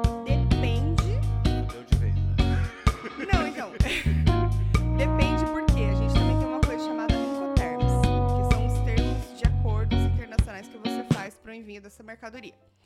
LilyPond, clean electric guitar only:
\new Staff \with { instrumentName = "Clean electric guitar" } { \time 4/4 \key ces \lydian \tempo 4 = 64 r8 <b dis' fis'>8 r8 <b dis' fis'>8 r8 <bes des' ges'>8 r8 <bes des' ges'>8 | r8 <bes ees' ges'>8 r8 <bes ees' ges'>8 r8 <bes des' f'>8 r8 <bes des' f'>8 | r8 <b dis' fis'>8 r8 <b dis' fis'>8 r8 <bes des' ges'>8 r8 <bes des' ges'>8 | }